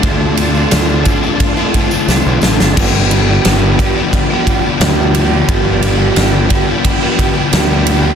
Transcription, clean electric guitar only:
X:1
M:4/4
L:1/16
Q:1/4=88
K:Gmix
V:1 name="Clean electric guitar"
[D,A,CF]3 [A,CF] [D,A,CF]2 [D,A,CF]3 [A,CF] [D,A,CF]2 [D,A,CF]3 [A,CF] | [G,,D,F,G,B,G]3 [F,G,B,G] [G,,D,F,G,B,G]2 [F,G,B,G]3 [F,G,B,G] [F,G,B,G]2 [G,,D,F,G,B,G]3 [F,G,B,G] | [G,,D,F,G,B,G]3 [F,G,B,G] [G,,D,F,G,B,G]2 [F,G,B,G]3 [F,G,B,G] [F,G,B,G]2 [G,,D,F,G,B,G]3 [F,G,B,G] |]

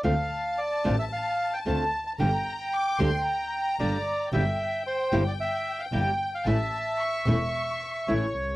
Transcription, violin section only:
X:1
M:4/4
L:1/8
Q:1/4=112
K:Dm
V:1 name="Violin section"
a8 | b2 d' c' b4 | g8 | a2 ^c' c'4 z |]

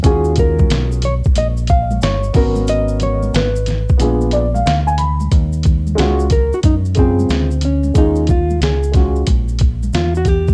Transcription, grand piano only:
X:1
M:4/4
L:1/16
Q:"Swing 16ths" 1/4=91
K:Ebm
V:1 name="Grand piano"
[DFGA]6 z8 [CDGB]2- | [CDGB]4 z4 [C=DFA]2 =d f f a c'2 | [K:Ebdor] z4 [A,DFG]2 z4 [D,A,FA]2 z4 | [A,DFA]2 z4 [A,DFG]2 z8 |]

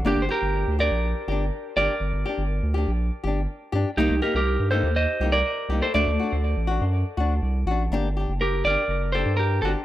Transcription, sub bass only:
X:1
M:4/4
L:1/16
Q:1/4=122
K:Gm
V:1 name="Sub bass" clef=bass
G,,, G,,, z G,,,2 D,,2 B,,,2 z G,,,2 z2 G,,, z | G,,, G,,, z G,,,2 D,,2 B,,,2 z G,,,2 z2 G,, z | C,, C,, z C,,2 G,,2 E,,2 z C,,2 z2 C,, z | D,, D,, z D,,2 A,,,2 ^F,,2 z D,,2 C,,2 A,,,2 |
G,,,3 ^F,,,3 G,,, z F,,,3 G,,3 G,,, z |]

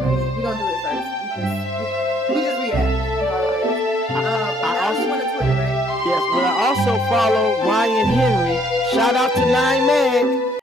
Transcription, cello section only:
X:1
M:6/8
L:1/8
Q:3/8=45
K:C
V:1 name="Cello section" clef=bass
C,3 G,,3 | C,3 C,3 | C,3 G,,3 | E,,3 E,,3 |]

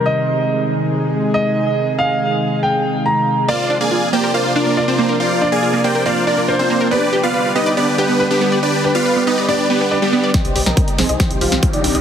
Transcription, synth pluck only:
X:1
M:4/4
L:1/16
Q:1/4=140
K:Cm
V:1 name="Synth pluck"
z16 | z16 | B, z D B, F z B, B B, z D B, F z B, B | z2 D B, F B, B, B B, z D B, F z B, B |
=B, z G B, =B z B, d B, z G B, B z B, d | z2 G =B, =B B, B, d B, z G B, B z B, d | C z G C c z C e C z G C c z C e |]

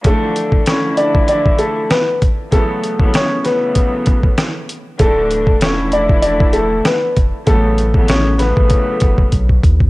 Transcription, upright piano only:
X:1
M:4/4
L:1/8
Q:"Swing 16ths" 1/4=97
K:Dlyd
V:1 name="Upright piano"
[A,A]2 [Cc] [Dd] [Dd] [A,A] [B,B] z | [A,A]2 [Cc] [B,B]3 z2 | [A,A]2 [Cc] [Dd] [Dd] [A,A] [B,B] z | [A,A]2 [Cc] [B,B]3 z2 |]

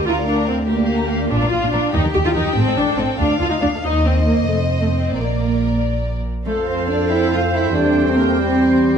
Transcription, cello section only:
X:1
M:6/8
L:1/16
Q:3/8=94
K:Bb
V:1 name="Cello section" clef=bass
D,,12 | B,, B,, B,, B,, B,, z E, E, E, E, E, E, | A,, A,, A,, A,, A,, z D,, D,, D,, D,, D,, D,, | E,,6 F,,6 |
B,,8- B,,2 z2 | [K:F] A,2 C2 D2 E2 F2 E2 | D3 C B,2 C6 |]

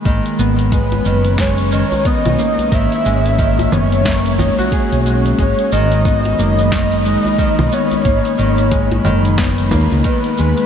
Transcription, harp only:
X:1
M:4/4
L:1/16
Q:"Swing 16ths" 1/4=90
K:G#m
V:1 name="Harp" clef=bass
D, z B, z G,2 D, z G,2 D, z B, z A,2 | D, z G,2 D, z B, z A, z D F G z G, z | G,2 D, z B, z A,2 D, z G,2 D, z B, z | A,2 D, z G,2 D, z B, z A,2 D, z G,2 |]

